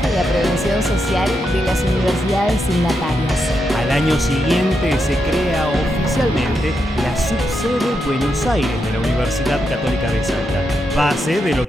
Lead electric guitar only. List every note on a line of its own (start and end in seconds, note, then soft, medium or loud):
0.05 0.25 D#5 loud
0.26 0.44 D#5 loud
0.45 0.64 C#5 loud
0.66 0.86 C#5 loud
0.86 1.04 A#4 loud
1.05 1.44 A#4 medium
1.45 2.03 B4 medium
3.31 3.71 D#5 loud
3.72 3.92 C#5 loud
3.90 4.12 A#4 medium
4.13 4.40 A#4 loud
4.44 4.51 C#5 medium
4.51 4.82 D#5 loud
4.83 4.92 D#5 loud
4.94 6.12 C#5 loud
6.98 7.11 G#5 loud
7.12 7.25 E5 medium
7.26 7.40 C#5 medium
7.40 7.53 B4 medium
7.52 7.65 G#4 medium
7.66 8.46 G#4 medium
9.04 9.24 E5 loud
9.25 9.45 C#5 medium
9.47 9.66 E5 medium
9.67 9.87 C#5 medium
9.89 11.09 C#5 loud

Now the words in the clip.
de la prevención social de las universidades signatarias. Al año siguiente se crea oficialmente la subsede Buenos Aires de la Universidad Católica de Salta, base de lo